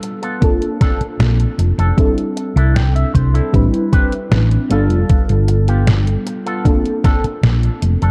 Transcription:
0.00 0.34 G3 medium
0.00 0.34 B3 medium
0.00 0.34 D4 medium
0.00 0.35 F4 medium
0.00 0.35 A4 medium
0.00 muted clean electric guitar stroke medium
0.00 closed hi-hat medium
0.22 0.42 B3 medium
0.22 0.42 F4 medium
0.22 0.42 A4 medium
0.22 closed hi-hat soft
0.41 1.90 A#3 medium
0.41 1.90 C4 medium
0.41 1.90 D4 medium
0.41 1.91 F4 medium
0.41 1.91 A4 medium
0.41 kick loud
0.41 closed hi-hat medium
0.62 closed hi-hat soft
0.81 1.01 C4 medium
0.81 1.01 D4 medium
0.81 1.01 A4 medium
0.81 kick loud
0.81 snare medium
0.81 closed hi-hat medium
1.01 muted fingered electric bass stroke soft
1.01 closed hi-hat soft
1.19 1.44 A#1 medium
1.19 snare loud
1.19 closed hi-hat medium
1.40 closed hi-hat soft
1.58 1.71 F1 medium
1.58 muted clean electric guitar stroke medium
1.58 closed hi-hat loud
1.78 1.90 F1 medium
1.78 1.98 C4 medium
1.78 1.98 D4 medium
1.78 1.98 A4 medium
1.78 closed hi-hat soft
1.97 3.45 G3 medium
1.97 3.46 C4 medium
1.97 3.46 D4 medium
1.97 3.47 E4 medium
1.97 3.47 A4 medium
1.97 kick loud
1.97 closed hi-hat medium
2.18 closed hi-hat soft
2.36 muted clean electric guitar stroke medium
2.36 closed hi-hat medium
2.56 3.03 C2 loud
2.56 2.76 D4 medium
2.56 2.75 E4 medium
2.56 2.76 A4 medium
2.56 closed hi-hat soft
2.76 2.94 G5 medium
2.76 snare loud
2.76 closed hi-hat medium
2.95 3.13 E5 medium
2.95 closed hi-hat soft
3.14 3.39 C2 medium
3.14 3.51 C5 medium
3.14 muted clean electric guitar stroke medium
3.14 kick medium
3.14 closed hi-hat medium
3.34 3.54 D4 medium
3.34 3.54 E4 medium
3.34 3.54 A4 medium
3.34 closed hi-hat soft
3.52 3.66 A1 medium
3.52 4.62 G3 medium
3.52 4.63 C4 medium
3.52 4.63 D4 medium
3.52 4.63 E4 medium
3.52 4.64 B4 medium
3.52 kick loud
3.52 closed hi-hat medium
3.74 closed hi-hat soft
3.92 4.12 C4 medium
3.92 4.12 D4 medium
3.92 4.12 G4 medium
3.92 4.12 B4 medium
3.92 kick loud
3.92 closed hi-hat medium
4.12 closed hi-hat soft
4.31 4.56 A1 medium
4.31 snare loud
4.31 closed hi-hat medium
4.51 closed hi-hat soft
4.69 4.90 G1 medium
4.69 6.57 G3 medium
4.69 6.58 B3 medium
4.69 5.33 B3 medium
4.69 6.58 D4 medium
4.69 5.33 F4 medium
4.69 6.58 F4 medium
4.69 5.33 A4 loud
4.69 6.59 A4 loud
4.69 closed hi-hat medium
4.90 5.02 F1 loud
4.90 closed hi-hat soft
5.09 muted fingered electric bass stroke soft
5.09 kick loud
5.09 closed hi-hat medium
5.29 6.15 G1 medium
5.29 closed hi-hat soft
5.48 muted clean electric guitar stroke medium
5.48 closed hi-hat medium
5.68 5.87 B3 medium
5.68 5.87 F4 medium
5.68 5.88 G4 medium
5.68 closed hi-hat soft
5.87 snare loud
5.87 closed hi-hat medium
6.07 closed hi-hat soft
6.26 muted clean electric guitar stroke medium
6.26 closed hi-hat medium
6.46 6.66 B3 medium
6.46 6.65 F4 medium
6.46 6.66 A4 medium
6.46 closed hi-hat soft
6.64 8.11 A#3 medium
6.64 8.11 C4 medium
6.64 8.11 D4 medium
6.64 8.11 F4 medium
6.64 8.11 A4 medium
6.64 kick loud
6.64 closed hi-hat medium
6.86 closed hi-hat soft
7.04 7.24 C4 medium
7.04 7.24 D4 medium
7.04 7.24 A4 medium
7.04 kick loud
7.04 snare medium
7.04 closed hi-hat medium
7.24 muted fingered electric bass stroke soft
7.24 closed hi-hat soft
7.43 7.68 A#1 loud
7.43 snare loud
7.43 closed hi-hat medium
7.63 closed hi-hat soft
7.82 7.95 F1 medium
7.82 muted clean electric guitar stroke medium
7.82 closed hi-hat medium
8.02 8.11 F1 medium
8.02 8.11 C4 medium
8.02 8.11 D4 medium
8.02 8.11 A4 medium
8.02 closed hi-hat soft

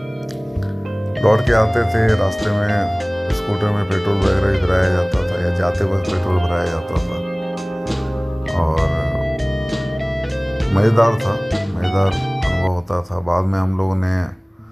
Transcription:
0.00 0.51 C3 medium
0.00 1.43 D3 medium
0.00 1.43 G3 soft
0.00 1.43 A#3 medium
0.00 1.43 E4 soft
0.00 0.23 A#4 medium
0.00 0.83 D#5 medium
0.55 1.13 G2 medium
0.86 1.16 C5 medium
1.16 1.44 C3 medium
1.16 1.48 D#5 medium
1.45 2.04 F2 medium
1.45 5.08 C4 medium
1.45 5.07 D#4 medium
1.45 5.08 G4 medium
1.45 5.08 A4 soft
1.45 2.05 F5 medium
1.45 kick loud
1.45 closed hi-hat medium
2.07 2.35 F2 medium
2.07 2.69 D#5 medium
2.07 closed hi-hat medium
2.38 3.25 F2 medium
2.38 snare medium
2.38 closed hi-hat medium
2.70 3.01 F5 medium
3.00 3.31 C5 medium
3.00 closed hi-hat medium
3.30 4.17 F3 medium
3.30 3.91 A4 medium
3.30 kick medium
3.30 closed hi-hat medium
3.91 4.23 A4 medium
3.91 closed hi-hat medium
4.21 4.78 C2 medium
4.21 4.54 C5 medium
4.21 snare loud
4.21 closed hi-hat medium
4.54 4.84 A4 medium
4.82 5.10 F3 medium
4.82 5.12 C5 medium
4.82 closed hi-hat soft
5.13 5.70 F2 loud
5.13 5.43 C#4 soft
5.13 5.43 E4 soft
5.13 5.41 G#4 medium
5.13 5.43 A4 medium
5.13 7.53 C5 medium
5.13 kick loud
5.13 closed hi-hat medium
5.42 8.74 C4 medium
5.42 8.73 D#4 medium
5.42 8.74 G4 medium
5.42 8.74 G#4 medium
5.73 6.01 F2 medium
5.73 closed hi-hat soft
6.04 6.91 F2 medium
6.04 6.33 D#5 medium
6.04 snare loud
6.04 closed hi-hat medium
6.36 6.65 F5 medium
6.66 7.54 C5 medium
6.66 closed hi-hat medium
6.96 7.83 F3 medium
6.96 kick medium
6.96 closed hi-hat medium
7.57 8.30 C5 medium
7.57 closed hi-hat medium
7.86 8.43 C2 medium
7.86 snare medium
7.86 closed hi-hat medium
8.46 8.74 D2 medium
8.46 8.56 D#5 medium
8.46 closed hi-hat medium
8.77 9.34 C2 medium
8.77 9.07 D#3 soft
8.77 9.08 B3 medium
8.77 9.08 F4 soft
8.77 9.08 G#4 soft
8.77 9.40 E5 medium
8.77 kick medium
8.77 closed hi-hat medium
9.08 12.39 D3 medium
9.08 12.39 A#3 medium
9.08 12.39 E4 medium
9.08 12.39 G4 medium
9.39 9.66 C2 medium
9.39 10.00 D#5 medium
9.39 closed hi-hat soft
9.68 10.56 C2 medium
9.68 snare loud
9.68 closed hi-hat medium
10.01 10.24 E5 medium
10.24 10.30 B4 medium
10.29 10.62 C5 medium
10.29 closed hi-hat soft
10.60 11.47 C3 medium
10.60 11.06 A#4 medium
10.60 kick medium
10.60 closed hi-hat medium
11.06 11.21 A4 medium
11.21 11.52 C5 medium
11.21 closed hi-hat soft
11.50 12.07 G2 medium
11.50 11.60 E5 medium
11.50 snare loud
11.50 closed hi-hat medium
11.84 12.05 F#5 medium
12.07 12.11 F#5 medium
12.12 12.40 C3 medium
12.12 12.43 G5 medium
12.12 snare soft
12.12 closed hi-hat medium
12.42 12.68 C2 medium
12.42 12.68 D3 medium
12.42 12.68 A#3 medium
12.42 12.68 E4 medium
12.42 12.68 G4 medium
12.42 12.68 E5 medium
12.42 kick loud
12.42 closed hi-hat medium

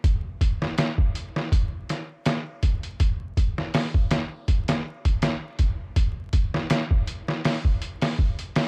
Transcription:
0.04 kick loud
0.04 closed hi-hat medium
0.41 kick medium
0.41 closed hi-hat medium
0.62 snare medium
0.78 snare loud
0.78 closed hi-hat medium
0.98 kick loud
1.15 closed hi-hat medium
1.36 snare medium
1.52 kick loud
1.52 closed hi-hat medium
1.89 snare soft
1.89 closed hi-hat medium
2.26 snare loud
2.26 closed hi-hat medium
2.63 kick medium
2.63 closed hi-hat medium
2.83 closed hi-hat soft
3.00 kick loud
3.00 closed hi-hat medium
3.37 kick medium
3.37 closed hi-hat medium
3.58 snare soft
3.74 snare loud
3.74 open hi-hat medium
3.94 kick medium
4.11 snare loud
4.11 closed hi-hat medium
4.48 kick medium
4.48 closed hi-hat medium
4.68 snare loud
4.68 closed hi-hat medium
5.05 kick medium
5.05 closed hi-hat medium
5.22 snare loud
5.22 closed hi-hat medium
5.59 kick medium
5.59 closed hi-hat medium
5.96 kick loud
5.96 closed hi-hat medium
6.33 kick medium
6.33 closed hi-hat medium
6.54 snare medium
6.70 snare loud
6.70 closed hi-hat loud
6.91 kick loud
7.07 closed hi-hat medium
7.28 snare medium
7.45 snare loud
7.45 open hi-hat medium
7.65 kick medium
7.82 closed hi-hat medium
8.02 snare loud
8.02 open hi-hat medium
8.19 kick medium
8.39 closed hi-hat medium
8.56 snare loud
8.56 open hi-hat medium

